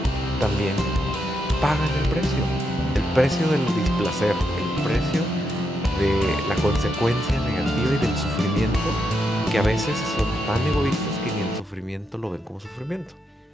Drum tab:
CC |----------------|----------------|----------------|x---------------|
RD |x-x-x-x-x-x-x-x-|x-x-x-x-x-x-x-x-|x-x-x-x---------|--x-x-x-x-x-x-x-|
SD |----o-------o---|----o-------o---|----o---o-ooo-oo|----o-------o-o-|
BD |o----o--o--o----|o----o--o--o----|o----o--o-------|o----o--o--o----|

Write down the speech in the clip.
también pagan el precio, el precio del displacer, el precio de la consecuencia negativa y del sufrimiento que a veces son tan egoístas que ni el sufrimiento lo ven como sufrimiento.